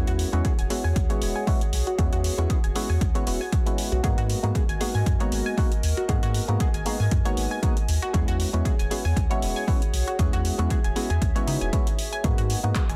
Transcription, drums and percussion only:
0.07 closed hi-hat
0.19 open hi-hat
0.33 closed hi-hat
0.45 kick, closed hi-hat
0.59 closed hi-hat
0.70 open hi-hat
0.96 kick, closed hi-hat
1.10 closed hi-hat
1.22 open hi-hat
1.47 kick, open hi-hat
1.61 closed hi-hat
1.73 open hi-hat
1.87 closed hi-hat
1.99 kick, closed hi-hat
2.13 closed hi-hat
2.24 open hi-hat
2.38 closed hi-hat
2.50 kick, closed hi-hat
2.64 closed hi-hat
2.76 open hi-hat
3.01 kick, closed hi-hat
3.15 closed hi-hat
3.27 open hi-hat
3.52 kick, closed hi-hat
3.67 closed hi-hat
3.78 open hi-hat
3.92 closed hi-hat
4.04 kick, closed hi-hat
4.18 closed hi-hat
4.30 open hi-hat
4.44 closed hi-hat
4.55 kick, closed hi-hat
4.69 closed hi-hat
4.81 open hi-hat
5.06 kick, closed hi-hat
5.20 closed hi-hat
5.32 open hi-hat
5.58 kick, open hi-hat
5.72 closed hi-hat
5.83 open hi-hat
5.97 closed hi-hat
6.09 kick, closed hi-hat
6.23 closed hi-hat
6.34 open hi-hat
6.49 closed hi-hat
6.60 kick, closed hi-hat
6.74 closed hi-hat
6.86 open hi-hat
7.11 kick, closed hi-hat
7.26 closed hi-hat
7.37 open hi-hat
7.63 kick, closed hi-hat
7.77 closed hi-hat
7.88 open hi-hat
8.02 closed hi-hat
8.14 kick, closed hi-hat
8.28 closed hi-hat
8.40 open hi-hat
8.54 closed hi-hat
8.65 kick, closed hi-hat
8.79 closed hi-hat
8.91 open hi-hat
9.17 kick, closed hi-hat
9.31 closed hi-hat
9.42 open hi-hat
9.68 kick, open hi-hat
9.82 closed hi-hat
9.94 open hi-hat
10.08 closed hi-hat
10.19 kick, closed hi-hat
10.33 closed hi-hat
10.45 open hi-hat
10.59 closed hi-hat
10.70 kick, closed hi-hat
10.84 closed hi-hat
10.96 open hi-hat
11.10 closed hi-hat
11.22 kick, closed hi-hat
11.36 closed hi-hat
11.47 open hi-hat
11.62 closed hi-hat
11.73 kick, closed hi-hat
11.87 closed hi-hat
11.99 open hi-hat
12.13 closed hi-hat
12.24 kick, closed hi-hat
12.38 closed hi-hat
12.50 open hi-hat
12.64 closed hi-hat
12.75 kick, clap, closed hi-hat
12.90 closed hi-hat

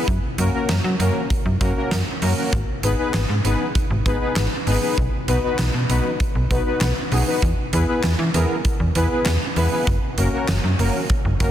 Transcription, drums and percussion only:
0.08 kick, closed hi-hat
0.38 closed hi-hat
0.69 snare, closed hi-hat
1.00 closed hi-hat
1.30 kick, closed hi-hat
1.61 kick, closed hi-hat
1.91 snare, closed hi-hat
2.22 open hi-hat
2.53 kick, closed hi-hat
2.83 closed hi-hat
3.14 snare, clap, closed hi-hat
3.45 closed hi-hat
3.75 kick, closed hi-hat
4.06 kick, closed hi-hat
4.36 snare, clap, closed hi-hat
4.67 open hi-hat
4.98 kick, closed hi-hat
5.28 closed hi-hat
5.59 snare, clap, closed hi-hat
5.90 closed hi-hat
6.20 kick, closed hi-hat
6.51 kick, closed hi-hat
6.81 snare, clap, closed hi-hat
7.12 open hi-hat
7.42 kick, closed hi-hat
7.73 closed hi-hat
8.03 snare, clap, closed hi-hat
8.34 closed hi-hat
8.65 kick, closed hi-hat
8.95 closed hi-hat
9.26 snare, clap, closed hi-hat
9.56 open hi-hat
9.87 kick, closed hi-hat
10.18 closed hi-hat
10.48 snare, clap, closed hi-hat
10.79 open hi-hat
11.10 kick, closed hi-hat
11.40 kick, closed hi-hat

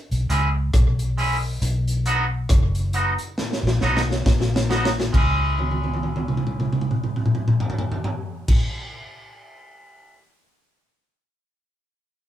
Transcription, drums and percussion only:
0.11 closed hi-hat
0.30 closed hi-hat
0.74 kick, cross-stick, closed hi-hat
0.99 closed hi-hat
1.18 open hi-hat
1.62 closed hi-hat
1.88 closed hi-hat
2.06 closed hi-hat
2.49 kick, cross-stick, closed hi-hat
2.75 closed hi-hat
2.93 closed hi-hat
3.18 closed hi-hat
3.38 snare
3.53 snare
3.67 snare
3.81 snare
3.97 snare
4.11 snare
4.26 kick, snare
4.41 snare
4.56 snare
4.71 snare
4.85 snare
5.00 snare
5.14 kick, crash
5.59 high tom
5.71 high tom
5.84 high tom
5.94 high tom
6.03 high tom
6.16 high tom
6.28 mid tom
6.37 mid tom
6.47 mid tom
6.60 mid tom
6.73 mid tom
6.81 mid tom
6.91 mid tom
7.04 mid tom
7.16 mid tom
7.26 mid tom
7.35 mid tom
7.48 mid tom
7.60 floor tom
7.70 floor tom
7.79 floor tom
7.92 floor tom
8.04 floor tom
8.48 kick, crash

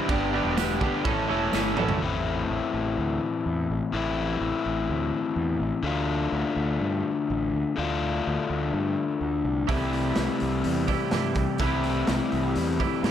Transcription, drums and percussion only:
0.09 kick, crash
0.57 snare, tambourine, crash
0.81 kick
1.05 kick, crash
1.53 snare, tambourine
1.77 mid tom
1.89 floor tom
9.69 kick, open hi-hat
9.93 open hi-hat
10.15 snare, open hi-hat
10.40 open hi-hat
10.64 open hi-hat
10.88 kick, open hi-hat
11.11 snare, open hi-hat
11.35 kick, open hi-hat
11.58 kick, open hi-hat
11.83 open hi-hat
12.07 snare, open hi-hat
12.32 open hi-hat
12.55 open hi-hat
12.80 kick, open hi-hat
13.04 snare, open hi-hat

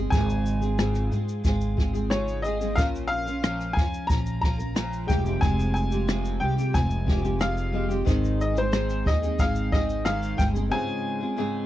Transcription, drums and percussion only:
0.12 kick, shaker
0.30 shaker
0.46 shaker
0.62 shaker
0.79 cross-stick, shaker
0.95 cross-stick, shaker
1.12 shaker
1.29 shaker
1.44 kick, shaker
1.61 shaker
1.78 kick
1.95 shaker
2.11 cross-stick, shaker
2.28 shaker
2.45 shaker
2.61 shaker
2.78 kick, shaker
2.95 shaker
3.27 shaker
3.44 cross-stick, shaker
3.60 cross-stick, shaker
3.77 kick
3.94 shaker
4.10 kick, shaker
4.26 shaker
4.43 kick
4.60 shaker
4.76 cross-stick, shaker
4.93 shaker
5.09 kick, shaker
5.26 shaker
5.42 kick, shaker
5.59 shaker
5.76 shaker
5.92 shaker
6.08 cross-stick, shaker
6.25 shaker
6.58 shaker
6.74 kick, shaker
6.90 shaker
7.08 kick
7.25 shaker
7.41 cross-stick, shaker
7.57 shaker
7.91 shaker
8.07 kick, shaker
8.24 shaker
8.41 shaker
8.57 shaker
8.73 cross-stick, shaker
8.90 cross-stick, shaker
9.06 kick
9.23 shaker
9.39 kick, shaker
9.55 shaker
9.73 kick
9.89 shaker
10.06 cross-stick, shaker
10.23 shaker
10.39 kick, shaker
10.56 shaker

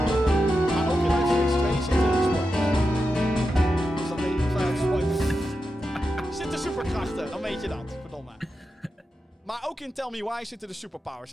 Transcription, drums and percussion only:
0.06 kick, cross-stick, snare
0.26 kick, snare
0.47 snare
0.68 cross-stick, snare
0.88 kick, snare
1.09 kick, snare
1.29 cross-stick, snare
1.50 snare
1.71 kick, snare
1.91 kick, cross-stick, snare
2.12 snare
2.32 snare
2.53 kick, snare
2.73 kick, cross-stick, snare
2.94 snare
3.14 snare
3.35 snare
3.48 floor tom
3.55 kick, snare
3.76 snare
3.97 cross-stick, snare
4.17 kick, snare
4.38 kick, snare
4.58 cross-stick, snare
4.79 snare
4.99 kick, snare
5.20 kick, cross-stick, snare
5.40 snare
5.61 snare
5.81 kick, snare
6.02 kick, cross-stick, snare
6.23 snare
6.43 snare
6.64 kick, cross-stick, snare
6.84 kick, snare
7.05 snare
7.25 cross-stick, snare
7.46 kick, snare
7.67 kick, snare
7.87 cross-stick, snare
8.08 snare
8.28 kick, snare
8.49 kick, cross-stick, snare
8.69 snare
8.90 snare
9.10 kick, snare
9.31 kick, cross-stick, snare
9.51 snare
9.72 snare
9.93 kick, cross-stick, snare

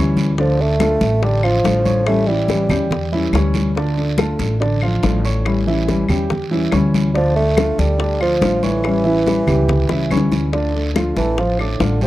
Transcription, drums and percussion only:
0.17 high bongo, high conga, short guiro
0.38 high bongo, long guiro
0.59 high conga
0.80 high bongo, high conga, short guiro, claves
1.01 high conga, short guiro
1.22 high bongo, high conga, long guiro
1.43 high conga, claves
1.64 high bongo, low bongo, high conga, short guiro
1.85 high conga, short guiro
2.06 high bongo, long guiro, claves
2.27 high bongo, high conga
2.48 high bongo, high conga, short guiro
2.69 high bongo, high conga, low conga, short guiro, claves
2.91 high bongo, high conga, low conga, long guiro
3.12 high conga
3.33 high bongo, low bongo, high conga, short guiro, claves
3.54 high bongo, high conga, short guiro
3.75 high bongo, high conga, long guiro
3.97 high conga
4.18 high bongo, high conga, short guiro, claves
4.39 high conga, short guiro
4.60 high bongo, high conga, long guiro
4.82 high conga, claves
5.03 high bongo, low bongo, high conga, short guiro
5.25 short guiro
5.45 high bongo, high conga, long guiro, claves
5.68 high bongo, high conga
5.88 high bongo, high conga, short guiro
6.09 high bongo, high conga, low conga, short guiro, claves
6.30 high bongo, high conga, low conga, long guiro
6.52 high conga
6.72 high bongo, low bongo, high conga, short guiro, claves
6.94 high bongo, high conga, short guiro
7.15 high bongo, high conga, long guiro
7.37 high conga
7.57 high bongo, high conga, short guiro, claves
7.79 high conga, short guiro
8.00 high bongo, high conga, long guiro
8.21 high conga, claves
8.42 high bongo, low bongo, high conga, short guiro
8.63 high conga, short guiro
8.83 high bongo, high conga, long guiro, claves
9.05 high bongo, high conga
9.26 high bongo, high conga, short guiro
9.48 high bongo, high conga, low conga, short guiro, claves
9.69 high bongo, high conga, low conga, long guiro
9.89 high bongo, high conga
10.11 high conga, short guiro, claves
10.17 low bongo
10.32 low bongo, high conga, short guiro
10.53 high bongo, high conga, long guiro
10.76 high conga
10.96 high bongo, high conga, short guiro, claves
11.17 high conga, short guiro
11.38 high bongo, high conga, long guiro
11.59 high conga, claves
11.80 high bongo, low bongo, high conga, short guiro
12.01 high conga, short guiro

